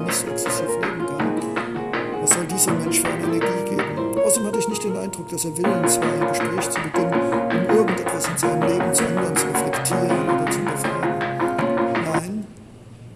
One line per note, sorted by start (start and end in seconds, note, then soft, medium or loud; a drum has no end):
0.00 0.12 A#1 medium
0.00 1.19 A#2 medium
0.00 0.45 C#4 soft
0.00 0.98 F4 medium
0.07 0.26 C5 medium
0.07 muted nylon-string guitar stroke medium
0.07 cajon slap medium
0.07 clap medium
0.18 0.40 F2 medium
0.26 0.45 A#3 soft
0.26 0.46 C#4 soft
0.26 0.45 F4 soft
0.26 0.44 G#4 medium
0.26 cajon bass medium
0.26 cajon slap soft
0.44 0.61 A#1 medium
0.44 0.64 F3 medium
0.44 0.64 A#3 medium
0.44 0.64 C#4 medium
0.44 0.63 F4 medium
0.44 0.57 A#4 medium
0.44 cajon slap soft
0.44 clap medium
0.58 0.68 C5 loud
0.63 0.86 F2 medium
0.63 0.83 A#3 soft
0.63 0.83 C#4 soft
0.63 0.82 F4 soft
0.63 cajon slap soft
0.68 0.82 A#4 medium
0.82 1.01 G#4 medium
0.82 muted nylon-string guitar stroke medium
0.82 cajon slap loud
0.82 clap medium
0.92 1.14 F2 medium
1.02 1.21 A#3 soft
1.02 1.20 C#4 soft
1.02 1.20 F4 soft
1.18 1.35 A#1 medium
1.18 1.95 A#2 medium
1.18 1.39 D#3 medium
1.18 1.39 G#3 medium
1.18 1.38 D#4 medium
1.18 cajon bass loud
1.23 1.39 C4 medium
1.23 1.38 G#4 medium
1.36 1.61 A#1 medium
1.36 1.56 E4 loud
1.36 1.57 G#4 soft
1.41 1.58 G#3 soft
1.41 1.58 C4 soft
1.56 1.75 F4 medium
1.56 muted nylon-string guitar stroke medium
1.56 cajon slap loud
1.56 clap medium
1.66 1.88 D#2 medium
1.74 1.95 C4 soft
1.74 1.94 F#4 loud
1.74 1.94 G#4 soft
1.74 cajon bass medium
1.78 1.94 G#3 soft
1.93 2.09 A#1 medium
1.93 2.12 D#3 medium
1.93 2.13 G#3 medium
1.93 2.13 C4 medium
1.93 2.12 F4 medium
1.93 2.12 G#4 medium
1.93 clap medium
2.12 2.35 D#2 medium
2.12 2.30 G#3 soft
2.12 2.31 C4 soft
2.12 2.30 F#4 medium
2.12 2.31 G#4 soft
2.12 cajon slap soft
2.30 2.49 G#4 loud
2.30 muted nylon-string guitar stroke medium
2.30 cajon slap loud
2.30 clap medium
2.41 2.63 D#2 medium
2.49 2.68 G#3 soft
2.49 2.68 C4 soft
2.49 2.67 F#4 loud
2.49 2.68 G#4 medium
2.68 2.83 A#1 medium
2.68 5.65 A#2 medium
2.68 2.86 E3 medium
2.68 2.86 G3 medium
2.68 2.87 C4 medium
2.68 2.85 E4 medium
2.68 cajon bass loud
2.86 3.09 A#1 medium
2.86 3.05 G3 soft
2.86 3.05 C4 soft
2.86 3.05 E4 soft
2.86 3.05 F4 loud
3.05 3.23 E3 soft
3.05 3.24 G3 soft
3.05 3.24 C4 medium
3.05 3.23 E4 medium
3.05 3.24 G4 medium
3.05 cajon slap medium
3.05 clap medium
3.15 3.37 G2 medium
3.23 3.42 G3 soft
3.23 3.43 C4 soft
3.23 3.42 E4 soft
3.23 3.42 A4 loud
3.23 cajon bass medium
3.23 cajon slap soft
3.42 3.57 A#1 medium
3.42 4.15 G3 medium
3.42 3.97 A#4 medium
3.42 muted nylon-string guitar stroke medium
3.42 clap medium
3.61 3.83 G2 medium
3.79 cajon slap loud
3.79 clap medium
3.88 4.11 G2 medium
3.97 4.17 G3 soft
3.97 4.17 C4 soft
3.97 4.16 E4 medium
3.97 4.16 C5 loud
4.17 4.35 C#5 loud
4.35 4.53 C5 medium
4.53 4.71 A#4 medium
4.71 4.90 G#4 medium
4.90 5.56 A#4 medium
5.64 5.80 A#1 loud
5.64 5.83 F3 medium
5.64 5.83 A#3 medium
5.64 5.83 C#4 medium
5.64 5.82 F4 medium
5.83 6.14 A#1 medium
5.83 6.02 A#3 soft
5.83 6.02 C#4 soft
5.83 6.01 F4 soft
6.02 6.20 F3 medium
6.02 6.20 A#3 medium
6.02 6.20 C#4 medium
6.02 6.19 F4 medium
6.02 muted nylon-string guitar stroke medium
6.02 clap medium
6.21 6.65 A#1 medium
6.21 6.39 A#3 soft
6.21 6.39 C#4 soft
6.21 6.39 F4 soft
6.21 clap medium
6.39 6.57 F3 medium
6.39 6.58 A#3 medium
6.39 6.58 C#4 medium
6.39 6.56 F4 medium
6.39 muted nylon-string guitar stroke medium
6.39 clap medium
6.57 6.77 A#3 soft
6.57 6.76 C#4 soft
6.57 6.75 F4 medium
6.57 clap medium
6.76 7.06 F2 medium
6.76 muted nylon-string guitar stroke medium
6.76 clap loud
6.95 7.13 A#3 soft
6.95 7.13 C#4 soft
6.95 7.13 F4 medium
6.95 clap soft
7.13 7.28 A#1 loud
7.13 7.31 F3 medium
7.13 7.32 A#3 medium
7.13 7.32 C#4 medium
7.13 7.31 F4 medium
7.31 7.61 A#1 medium
7.31 7.50 A#3 soft
7.31 7.50 C#4 soft
7.31 7.50 F4 soft
7.50 7.69 F3 medium
7.50 7.69 A#3 medium
7.50 7.69 C#4 medium
7.50 7.68 F4 medium
7.50 muted nylon-string guitar stroke medium
7.50 clap medium
7.69 8.13 A#1 medium
7.69 7.87 A#3 soft
7.69 7.88 C#4 soft
7.69 7.87 F4 soft
7.87 8.05 F3 medium
7.87 8.06 A#3 medium
7.87 8.06 C#4 medium
7.87 8.04 F4 medium
7.87 muted nylon-string guitar stroke medium
7.87 clap medium
8.05 8.23 A#3 soft
8.05 8.23 C#4 soft
8.05 8.23 F4 medium
8.05 clap medium
8.24 8.54 C#2 medium
8.24 muted nylon-string guitar stroke medium
8.24 clap medium
8.42 8.60 A#3 soft
8.42 8.61 C#4 soft
8.42 8.61 F4 medium
8.42 clap medium
8.60 8.76 F#1 loud
8.60 8.79 C#3 medium
8.60 8.79 F#3 medium
8.60 8.79 A#3 medium
8.60 8.79 C#4 medium
8.60 8.78 F#4 medium
8.79 9.10 F#1 medium
8.79 8.97 A#3 soft
8.79 8.97 C#4 soft
8.79 8.97 F#4 soft
8.97 9.34 F#3 medium
8.97 9.35 A#3 medium
8.97 9.35 C#4 medium
8.97 9.35 F#4 medium
8.97 muted nylon-string guitar stroke medium
8.97 clap medium
9.16 9.61 F#1 medium
9.16 9.35 A#3 soft
9.16 9.35 C#4 soft
9.16 9.35 F#4 soft
9.16 clap medium
9.35 9.53 C#3 medium
9.35 9.53 F#3 medium
9.35 9.54 A#3 medium
9.35 9.53 C#4 medium
9.35 9.52 F#4 medium
9.35 muted nylon-string guitar stroke medium
9.35 clap medium
9.53 9.71 A#3 soft
9.53 9.71 C#4 soft
9.53 9.72 F#4 medium
9.53 clap medium
9.72 10.03 C2 loud
9.72 muted nylon-string guitar stroke medium
9.72 clap loud
9.91 10.10 A#3 soft
9.91 10.09 C#4 soft
9.91 10.09 F#4 soft
9.91 clap medium
10.09 10.24 C#2 loud
10.09 10.27 C#3 medium
10.09 10.28 F3 medium
10.09 10.28 G#3 medium
10.09 10.28 C4 medium
10.09 10.26 F4 medium
10.28 10.58 C#2 medium
10.28 10.46 G#3 soft
10.28 10.46 C4 soft
10.28 10.46 F4 medium
10.46 10.83 F3 medium
10.46 10.83 G#3 medium
10.46 10.83 C4 medium
10.46 10.83 F4 medium
10.46 muted nylon-string guitar stroke medium
10.46 clap medium
10.66 11.10 C#2 medium
10.66 10.84 G#3 soft
10.66 10.84 C4 soft
10.66 10.84 F4 medium
10.66 clap medium
10.84 11.02 C#3 medium
10.84 11.02 F3 medium
10.84 11.03 G#3 medium
10.84 11.03 C4 medium
10.84 11.02 F4 medium
10.84 muted nylon-string guitar stroke medium
10.84 clap medium
11.03 11.21 G#3 soft
11.03 11.21 C4 soft
11.03 11.21 F4 soft
11.03 clap medium
11.21 11.38 C2 medium
11.21 muted nylon-string guitar stroke medium
11.21 clap medium
11.40 11.57 A#1 medium
11.40 11.59 G#3 soft
11.40 11.59 C4 soft
11.40 11.58 F4 soft
11.40 clap soft
11.58 11.73 A#1 loud
11.58 11.95 F3 medium
11.58 11.95 A#3 medium
11.58 11.96 C#4 medium
11.58 11.95 F4 medium
11.58 cajon bass loud
11.77 12.07 A#1 medium
11.77 11.94 A#3 soft
11.77 11.94 C#4 medium
11.77 11.95 F4 medium
11.95 12.01 A#3 soft
11.95 12.01 C#4 soft
11.95 12.02 F4 medium
11.95 muted nylon-string guitar stroke medium
11.95 cajon slap loud
11.95 clap medium
12.02 12.05 F3 soft
12.02 12.06 A#3 medium
12.02 12.06 C#4 medium
12.02 12.06 F4 soft
12.06 12.09 F3 medium
12.06 12.10 A#3 medium
12.06 12.11 C#4 medium
12.06 12.11 F4 medium
12.11 12.14 F3 medium
12.11 12.15 A#3 medium
12.11 12.15 C#4 medium
12.11 12.15 F4 medium
12.11 cajon bass medium
12.15 12.20 A#1 medium
12.15 12.20 F3 medium
12.15 12.20 A#3 medium
12.15 12.20 C#4 medium
12.15 12.20 F4 medium